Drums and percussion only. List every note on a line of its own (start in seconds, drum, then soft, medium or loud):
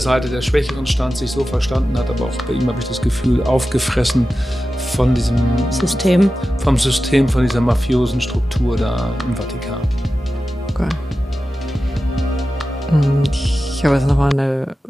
0.05 closed hi-hat medium
0.27 closed hi-hat medium
0.47 kick medium
0.47 closed hi-hat medium
0.69 finger snap loud
0.69 closed hi-hat medium
0.90 kick medium
0.90 closed hi-hat medium
1.11 closed hi-hat medium
1.33 closed hi-hat soft
1.40 closed hi-hat soft
1.47 closed hi-hat medium
1.54 kick loud
1.54 closed hi-hat medium
1.75 kick medium
1.75 closed hi-hat medium
1.97 closed hi-hat medium
2.17 closed hi-hat medium
2.39 finger snap loud
2.39 closed hi-hat medium
2.60 closed hi-hat medium
2.81 closed hi-hat medium
3.03 kick medium
3.03 closed hi-hat soft
3.10 closed hi-hat medium
3.17 closed hi-hat medium
3.24 kick loud
3.24 closed hi-hat medium
3.45 closed hi-hat medium
3.67 closed hi-hat medium
3.88 kick medium
3.88 closed hi-hat medium
4.09 finger snap loud
4.09 closed hi-hat medium
4.30 kick medium
4.30 closed hi-hat medium
4.52 closed hi-hat medium
4.73 closed hi-hat soft
4.80 closed hi-hat medium
4.87 closed hi-hat medium
4.94 kick loud
4.94 closed hi-hat medium
5.16 kick medium
5.16 closed hi-hat medium
5.37 closed hi-hat medium
5.58 closed hi-hat medium
5.80 finger snap loud
5.80 closed hi-hat medium
6.01 closed hi-hat medium
6.22 closed hi-hat medium
6.43 kick medium
6.43 closed hi-hat medium
6.65 kick loud
6.65 closed hi-hat medium
6.86 closed hi-hat medium
7.07 closed hi-hat medium
7.28 kick medium
7.28 closed hi-hat medium
7.50 finger snap loud
7.50 closed hi-hat medium
7.71 kick medium
7.71 closed hi-hat medium
7.92 closed hi-hat medium
8.13 closed hi-hat soft
8.20 closed hi-hat medium
8.28 closed hi-hat medium
8.35 kick loud
8.35 closed hi-hat medium
8.56 kick medium
8.56 closed hi-hat medium
8.77 closed hi-hat medium
8.98 closed hi-hat medium
9.20 finger snap loud
9.20 closed hi-hat medium
9.41 closed hi-hat medium
9.62 closed hi-hat medium
9.84 kick medium
9.84 closed hi-hat soft
9.91 closed hi-hat medium
9.98 closed hi-hat medium
10.05 kick loud
10.05 closed hi-hat medium
10.26 closed hi-hat medium
10.48 closed hi-hat medium
10.69 kick medium
10.69 closed hi-hat medium
10.90 finger snap loud
10.90 closed hi-hat medium
11.11 kick medium
11.11 closed hi-hat medium
11.33 closed hi-hat medium
11.54 closed hi-hat soft
11.61 closed hi-hat soft
11.68 closed hi-hat medium
11.75 kick loud
11.75 closed hi-hat medium
11.96 kick medium
11.96 closed hi-hat medium
12.18 closed hi-hat medium
12.39 closed hi-hat medium
12.60 finger snap loud
12.60 closed hi-hat medium
12.82 closed hi-hat medium
13.03 closed hi-hat medium
13.24 kick medium
13.24 closed hi-hat medium
13.45 kick loud
13.45 closed hi-hat medium
13.67 closed hi-hat medium
13.88 closed hi-hat medium
14.09 kick medium
14.09 closed hi-hat medium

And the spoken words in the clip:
Seite der Schwächeren stand, sich so verstanden hat, aber auch bei ihm habe ich das Gefühl, aufgefressen von diesem System? vom System, von dieser mafiosen Struktur da im Vatikan. okay. Hm, Ich habe jetzt nochmal eine